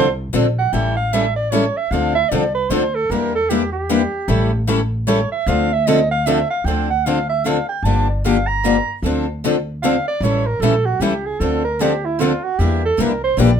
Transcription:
Already playing: upright bass C2
0.33 upright bass A#1, steel-string acoustic guitar D3 F3 C4 D4 A4
0.59 soprano saxophone F#5
0.73 upright bass A1, steel-string acoustic guitar E3 G3 C#4 E4 A4, soprano saxophone G5
0.97 soprano saxophone F5
1.13 steel-string acoustic guitar E3 G3 C#4 E4 A4, soprano saxophone E5
1.36 soprano saxophone D5
1.51 steel-string acoustic guitar E3 G3 C#4 E4 A4, soprano saxophone C#5
1.77 soprano saxophone E5
1.91 upright bass D2, steel-string acoustic guitar D3 F3 C4 D4 A4, soprano saxophone F5
2.15 soprano saxophone E5
2.29 upright bass C2, steel-string acoustic guitar D3 F3 C4 D4, soprano saxophone D5
2.33 steel-string acoustic guitar A4
2.55 soprano saxophone B4
2.70 upright bass D2, steel-string acoustic guitar D3 F3 C4 D4 A4, soprano saxophone C5
2.95 soprano saxophone A4
3.10 upright bass E2, steel-string acoustic guitar E3 G3 A#3 D4 E4 G4 A#4, soprano saxophone A#4
3.35 soprano saxophone A4
3.50 steel-string acoustic guitar E3 G3 A#3 D4 E4 G4 A#4, soprano saxophone G4
3.72 soprano saxophone G4
3.89 steel-string acoustic guitar E3 G3 A#3 D4 E4 G4 A#4
4.28 upright bass A1, steel-string acoustic guitar E3 G3 C#4 E4 A4
4.67 steel-string acoustic guitar E3 G3 C#4 E4 A4
5.07 steel-string acoustic guitar E3 G3 C#4 E4 A4, soprano saxophone C#5
5.32 soprano saxophone E5
5.46 upright bass D2, steel-string acoustic guitar D3 F3 C4 D4 A4, soprano saxophone F5
5.73 soprano saxophone E5
5.86 steel-string acoustic guitar D3 F3 C4 D4 A4, soprano saxophone D#5
6.11 soprano saxophone F5
6.26 steel-string acoustic guitar D3 F3 C4 D4 A4, soprano saxophone E5
6.50 soprano saxophone F5
6.64 upright bass D2, steel-string acoustic guitar D3 F3 C4 D4 A4, soprano saxophone G5
6.90 soprano saxophone F#5
7.05 steel-string acoustic guitar D3 F3 C4 D4 A4, soprano saxophone F5
7.29 soprano saxophone E5
7.44 steel-string acoustic guitar D3 F3 C4 D4 A4, soprano saxophone F5
7.69 soprano saxophone G5
7.83 upright bass G1, steel-string acoustic guitar D3 F3 A#3 D4, soprano saxophone A5
7.87 steel-string acoustic guitar G4
8.09 soprano saxophone D5
8.24 steel-string acoustic guitar D3 F3 A#3 D4 G4, soprano saxophone F5
8.47 soprano saxophone A#5
8.64 steel-string acoustic guitar D3 F3 A#3 D4 G4
9.02 upright bass D2, steel-string acoustic guitar D3 F3 C4 D4 A4
9.44 steel-string acoustic guitar D3 F3 C4 D4 A4
9.82 steel-string acoustic guitar D3 F3 C4 D4 A4, soprano saxophone F5
10.08 soprano saxophone D5
10.21 upright bass A1, steel-string acoustic guitar E3 G3 C#4 E4 A4, soprano saxophone C#5
10.46 soprano saxophone A#4
10.60 upright bass A#1, steel-string acoustic guitar E3 G3 C#4 E4 A4, soprano saxophone A4
10.86 soprano saxophone F#4
11.00 upright bass C#2, steel-string acoustic guitar E3 G3 C#4 E4 A4, soprano saxophone G4
11.26 soprano saxophone G#4
11.40 upright bass D2, steel-string acoustic guitar D3 F3 C4 D4 A4, soprano saxophone A4
11.64 soprano saxophone A#4
11.79 steel-string acoustic guitar D3 F3 C4 D4 A4, soprano saxophone G4
12.05 soprano saxophone E4
12.19 steel-string acoustic guitar D3 F3 C4 D4 A4, soprano saxophone F4
12.44 soprano saxophone F#4
12.59 upright bass E2, steel-string acoustic guitar E3 G3 A#3 D4 E4 G4 A#4, soprano saxophone G4
12.85 soprano saxophone A4
12.97 upright bass C2, steel-string acoustic guitar E3 G3 A#3 D4 E4 G4 A#4, soprano saxophone A#4
13.24 soprano saxophone C5
13.37 upright bass A#1, steel-string acoustic guitar E3 G3 A#3 D4 E4 G4 A#4, soprano saxophone D5

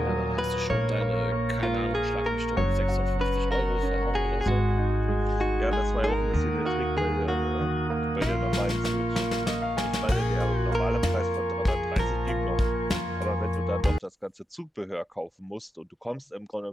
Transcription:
Already playing: upright bass D#2, grand piano A#2 D#3 F#4, clean electric guitar A#4, tonewheel organ G#5 A#5 D#6
0.07 grand piano F#3
0.38 grand piano F#4, clean electric guitar B4
0.70 upright bass A#1, grand piano A#3, clean electric guitar C#5, tonewheel organ F5 C#6
1.01 grand piano A#3
1.32 grand piano A#3
1.63 grand piano A#3, clean electric guitar F4
1.94 grand piano A#3, clean electric guitar G#4
2.26 grand piano A#3, clean electric guitar A#4
2.57 upright bass F#1, grand piano F#3, clean electric guitar C#5, tonewheel organ F#5
2.89 grand piano F#4
3.20 grand piano C#4, clean electric guitar B4
3.51 grand piano F#4, clean electric guitar A#4
3.83 grand piano C#4
4.14 grand piano F#4, clean electric guitar G#4
4.41 clean electric guitar G#4
4.46 upright bass G#1, grand piano G#3, clean electric guitar F#4, tonewheel organ G#4 G#5
4.78 grand piano D#4
5.08 grand piano G#3
5.40 grand piano D#4, clean electric guitar F#4
5.71 grand piano G#3, clean electric guitar G#4
6.02 grand piano D#4, clean electric guitar A#4
6.33 upright bass D#2, grand piano D#3, tonewheel organ A#4 D#6
6.65 grand piano A#3, clean electric guitar F#4
6.96 grand piano D#3, clean electric guitar G#4
7.28 grand piano A#3, clean electric guitar F#4
7.59 grand piano D#3
7.90 grand piano A#3
8.21 upright bass A#1, grand piano A#3, clean electric guitar F4, tonewheel organ A#4 F5 C#6, snare
8.53 grand piano A#3, snare
8.69 snare
8.84 grand piano A#3, snare
9.15 grand piano A#3, snare
9.31 snare
9.46 grand piano A#3 D#5, snare
9.62 grand piano F5
9.77 grand piano A#3 G#5, snare
9.93 snare
10.08 upright bass A#1, grand piano A#3, clean electric guitar G#4, tonewheel organ A#4 G#5 C#6, kick, crash
10.40 grand piano F4, closed hi-hat
10.60 clean electric guitar F#4
10.72 grand piano A#3, clean electric guitar A#4, closed hi-hat
11.03 upright bass F2, grand piano F4, snare, closed hi-hat
11.34 closed hi-hat
11.65 clean electric guitar G#4, kick, closed hi-hat
11.96 upright bass A#1, grand piano F3, clean electric guitar A#4, kick, closed hi-hat
12.27 grand piano F4, closed hi-hat
12.59 grand piano A#3, kick, closed hi-hat
12.90 upright bass F2, grand piano F4, snare, closed hi-hat
13.21 closed hi-hat
13.53 closed hi-hat
13.84 upright bass D#2, grand piano D#3, clean electric guitar G#4, tonewheel organ F#5 D#6, kick, closed hi-hat

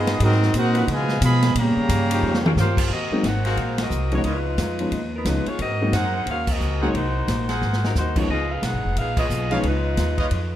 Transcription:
Already playing: upright bass G2, trombone section B3 D#4 G#4, trumpet section B3 F4 G#4 D#5
0.07 snare, ride
0.20 upright bass G#2, trombone section F#3 G#3 C4 D#4 F#4 A#4, trumpet section C4 F#4 D#5, kick, ride
0.24 trumpet section A#4
0.32 snare
0.42 snare
0.54 upright bass A#2, trombone section C4 D#4 F#4, trumpet section D#4 A#4 C5 F#5, kick, hi-hat pedal, ride
0.75 trombone section F3 C#4 D#4 B4, ride
0.87 trombone section B2 F3 G#3, upright bass C#3, kick, ride
0.92 trumpet section F4 B4 D#5 G#5
1.09 snare
1.21 upright bass B2, trombone section F3 G#3 B3, trumpet section G#4 D#5 F5 B5, kick, hi-hat pedal, ride
1.42 snare, ride
1.55 upright bass A#2, trombone section C#3 G3 A#3, kick, ride
1.59 trumpet section G4 C#5 F5 A#5
1.76 muted upright bass stroke
1.89 upright bass G2, kick, hi-hat pedal, ride
2.11 trombone section F3 C#4 D#4 G4, ride
2.22 upright bass F2
2.34 snare
2.46 saxophone section G3 C#4 F4 A#4, mid tom
2.56 upright bass G2, saxophone section A#3 F4 G4 C5, snare, hi-hat pedal
2.77 kick, crash
2.90 upright bass D#2, saxophone section C4 F#4 A#4 D#5, kick
3.10 grand piano F#3 G#3 A#3 C4 D#4, muted upright bass stroke
3.23 upright bass G#1, saxophone section D#4 A#4 C5 F#5, kick, snare, hi-hat pedal, ride
3.44 saxophone section D#4 A#4 C5 F5, trumpet section F#4 G#4 A#4 C5, ride
3.57 upright bass A#1, kick, ride
3.78 saxophone section C4 F#4 A#4 D#5, snare, ride
3.90 upright bass C2, hi-hat pedal
4.12 grand piano F3 G#3 B3 C#4 D#4, saxophone section A#3 D#4 F#4 C#5, ride
4.24 upright bass C#2, trumpet section F4 B4 C#5 D#5, kick, ride
4.28 saxophone section G#3 D#4 F4 B4
4.57 upright bass F2, kick, snare, hi-hat pedal, ride
4.79 grand piano F3 G#3 B3 C#4 D#4, ride
4.91 upright bass D#2, kick, ride
5.16 saxophone section F#3 B3 D#4 A#4
5.25 upright bass C#2, grand piano F3 G#3 B3 C#4 D#4, saxophone section G#3 D#4 F4 B4, kick, snare, hi-hat pedal, ride
5.46 saxophone section B3 F4 G#4 C#5, muted upright bass stroke, ride
5.59 upright bass G#2, saxophone section C4 F#4 A#4 D#5, kick, ride
5.82 grand piano F#3 G#3 A#3 C4 D#4
5.92 upright bass F#2, saxophone section D#4 A#4 C5 F#5, trumpet section G#4 A#4 C5 F#5, kick, snare, hi-hat pedal, ride
6.17 saxophone section D#4 A#4 C5 F#5
6.26 upright bass D#2, saxophone section C#4 F#4 A#4 F5, kick, ride
6.47 saxophone section C4 F#4 A#4 D#5, kick, crash
6.60 upright bass C#2, hi-hat pedal
6.81 grand piano F#3 G#3 A#3 C4 D#4, saxophone section A#3 D#4 F#4 C#5, trumpet section G#4 A#4 C5 F#5
6.94 upright bass C2, saxophone section A#3 D#4 F#4 C5, kick, ride
7.28 upright bass A#1, kick, snare, hi-hat pedal, ride
7.49 trumpet section G#4 A#4 C5 F#5, snare, ride
7.61 upright bass G#1, snare
7.73 snare
7.84 saxophone section F#3 C4 D#4 A#4, snare
7.95 upright bass D#2, saxophone section A#3 D#4 F#4 C5, snare, hi-hat pedal
8.16 grand piano F3 G#3 B3 C#4 D#4, saxophone section A#3 D#4 F#4 C#5, kick, crash
8.28 upright bass C#2, saxophone section B3 F4 G#4 D#5, kick
8.52 saxophone section D#4 G#4 B4 F5
8.62 upright bass B1, saxophone section D#4 G#4 B4 F#5, kick, snare, hi-hat pedal, ride
8.73 upright bass G#1
8.85 upright bass F1
8.96 upright bass A#1, saxophone section D#4 G#4 B4 F5, kick, ride
9.17 saxophone section B3 F4 G#4 D#5, trumpet section F4 B4 C#5 D#5, kick, crash
9.29 upright bass B1, hi-hat pedal
9.51 grand piano F3 G#3 B3 C#4 D#4, trumpet section F4 B4 C#5 F5, saxophone section F4 C#5, ride
9.55 saxophone section B3 G#4
9.63 upright bass C#2, kick, ride
9.68 saxophone section G#3 D#4 F4 B4
9.97 upright bass D#2, kick, snare, hi-hat pedal, ride
10.18 trumpet section F4 B4 C#5 D#5, kick, ride
10.31 upright bass F2, kick, ride

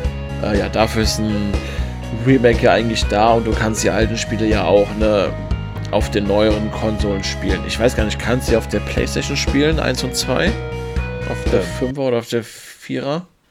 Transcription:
Already playing: clean electric guitar G#3 C#4 E4 G#4
0.04 fingered electric bass C#2, overdriven electric guitar C#3 G#3 C#4 E4 G#4, lead electric guitar C#5, kick, closed hi-hat
0.29 fingered electric bass C#2, overdriven electric guitar C#4 E4 G#4, open hi-hat
0.54 fingered electric bass C#2, overdriven electric guitar C#3 G#3 C#4 E4 G#4, kick, snare, closed hi-hat
0.79 fingered electric bass C#2, overdriven electric guitar C#4 E4 G#4, lead electric guitar E5, open hi-hat
1.03 fingered electric bass C#2, overdriven electric guitar G#3 C#4 E4 G#4, lead electric guitar D#5, kick, closed hi-hat
1.28 fingered electric bass C#2, overdriven electric guitar C#4 E4 G#4, lead electric guitar C#5, open hi-hat
1.53 fingered electric bass C#2, overdriven electric guitar C#3 G#3 C#4 E4 G#4, kick, snare, closed hi-hat
1.78 fingered electric bass B1, clean electric guitar B2, overdriven electric guitar F#3 B3 D#4 A#4, kick, open hi-hat
2.03 overdriven electric guitar B2 D#3 F#3 B3 D#4 A#4, lead electric guitar C#5, closed hi-hat
2.27 fingered electric bass B1, overdriven electric guitar F#3 B3 D#4 A#4, lead electric guitar C#5, open hi-hat
2.52 fingered electric bass B1, overdriven electric guitar B2 D#3 F#3 B3 D#4 A#4, kick, snare, closed hi-hat
2.77 fingered electric bass B1, overdriven electric guitar F#3 B3 D#4 A#4, lead electric guitar D#5, open hi-hat
3.01 fingered electric bass B1, overdriven electric guitar F#3 B3 D#4 A#4, lead electric guitar B4, kick, closed hi-hat
3.26 fingered electric bass B1, overdriven electric guitar F#3 B3 D#4 A#4, lead electric guitar A#4, open hi-hat
3.52 fingered electric bass B1, overdriven electric guitar B2 D#3 F#3 B3 D#4 A#4, kick, snare, closed hi-hat
3.77 fingered electric bass B1, overdriven electric guitar F#3 B3 D#4 A#4, lead electric guitar B4, open hi-hat
4.01 fingered electric bass G#1, overdriven electric guitar G#2 D#3 G#3 B3 D#4 A#4, lead electric guitar D#5, kick, closed hi-hat
4.26 fingered electric bass G#1, overdriven electric guitar G#3 B3 D#4 A#4, open hi-hat
4.51 fingered electric bass G#1, overdriven electric guitar G#2 D#3 G#3 B3 D#4 A#4, kick, snare, closed hi-hat
4.76 fingered electric bass G#1, overdriven electric guitar G#3 B3 D#4 A#4, clean electric guitar G#4, open hi-hat
4.89 clean electric guitar A#4
5.01 fingered electric bass G#1, overdriven electric guitar G#3 B3 D#4 A#4, kick, snare
5.26 fingered electric bass G#1, overdriven electric guitar G#3 B3 D#4 A#4, high tom
5.38 high tom
5.50 fingered electric bass G#1, overdriven electric guitar G#2 D#3 G#3 B3 D#4 A#4, kick, mid tom
5.75 fingered electric bass G#1, overdriven electric guitar G#3 B3 D#4 A#4, floor tom
5.88 floor tom
6.00 fingered electric bass C#2, overdriven electric guitar C#3 G#3 C#4 E4 G#4, lead electric guitar C#5, kick, closed hi-hat
6.24 fingered electric bass C#2, overdriven electric guitar C#4 E4 G#4, lead electric guitar C#5, open hi-hat
6.49 fingered electric bass C#2, overdriven electric guitar C#3 G#3 C#4 E4 G#4, lead electric guitar D#5, kick, snare, closed hi-hat
6.73 fingered electric bass C#2, overdriven electric guitar C#4 E4 G#4, open hi-hat
6.99 fingered electric bass C#2, overdriven electric guitar G#3 C#4 E4 G#4, lead electric guitar E5, kick, closed hi-hat
7.24 fingered electric bass C#2, overdriven electric guitar C#4 E4 G#4, open hi-hat
7.38 lead electric guitar D#5
7.48 fingered electric bass C#2, overdriven electric guitar C#3 G#3 C#4 E4 G#4, lead electric guitar C#5, kick, snare, closed hi-hat
7.73 fingered electric bass C#2, overdriven electric guitar C#4 E4 G#4, open hi-hat
7.98 fingered electric bass C#2, overdriven electric guitar C#3 G#3 C#4 E4 G#4, lead electric guitar C#5, kick, closed hi-hat
8.23 fingered electric bass C#2, overdriven electric guitar C#4 E4 G#4, open hi-hat
8.47 fingered electric bass C#2, overdriven electric guitar C#3 G#3 C#4 E4 G#4, lead electric guitar B4, kick, snare, closed hi-hat
8.72 fingered electric bass C#2, overdriven electric guitar C#4 E4 G#4, lead electric guitar C#5, open hi-hat
8.97 fingered electric bass C#2, overdriven electric guitar G#3 C#4 E4 G#4, kick, closed hi-hat
9.22 fingered electric bass C#2, overdriven electric guitar C#4 E4 G#4, open hi-hat
9.47 fingered electric bass C#2, overdriven electric guitar C#3 G#3 C#4 E4 G#4, kick, snare, closed hi-hat
9.72 fingered electric bass B1, clean electric guitar B2, overdriven electric guitar F#3 B3 D#4 A#4, kick, open hi-hat
9.97 overdriven electric guitar B2 D#3 F#3 B3 D#4 A#4, lead electric guitar A#4, closed hi-hat
10.21 fingered electric bass B1, overdriven electric guitar F#3 B3 D#4 A#4, lead electric guitar B4, open hi-hat
10.46 fingered electric bass B1, overdriven electric guitar B2 D#3 F#3 B3 D#4 A#4, lead electric guitar A#4, kick, snare, closed hi-hat
10.71 fingered electric bass B1, overdriven electric guitar F#3 B3 D#4 A#4, open hi-hat
10.96 fingered electric bass B1, overdriven electric guitar F#3 B3 D#4 A#4, lead electric guitar B4, kick, closed hi-hat
11.21 fingered electric bass B1, overdriven electric guitar F#3 B3 D#4 A#4, lead electric guitar B4, open hi-hat
11.46 fingered electric bass B1, overdriven electric guitar B2 D#3 F#3 B3 D#4 A#4, lead electric guitar D#5, kick, snare, closed hi-hat
11.70 fingered electric bass B1, overdriven electric guitar F#3 B3 D#4 A#4, open hi-hat

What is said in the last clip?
äh, ja, dafür ist ein Remake ja eigentlich da und du kannst die alten Spiele ja auch ne, auf den neueren Konsolen spielen. Ich weiß gar nicht, kannst du sie auf der Playstation spielen, 1 und 2? Auf der ähm, 5er oder auf der 4er?